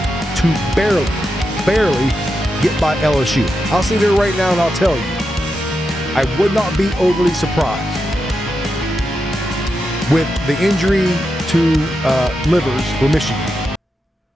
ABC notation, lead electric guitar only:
X:1
M:4/4
L:1/16
Q:1/4=174
K:Abmix
V:1 name="Lead electric guitar"
f3 g3 a4 z6 | g2 a6 f4 e2 c2 | c12 z4 | z2 G2 A4 B2 _c2 d4 |
B12 z4 | a2 _c'2 a2 g2 _f2 g2 f2 _c2 | A2 _c2 A2 _F2 =F8- | F4 z2 _f8 e2 |
d2 _c2 B12 | z2 [ea]2 [ea]2 [ea]2 [eg]2 [eg]2 [eg]2 [c_f]2 |]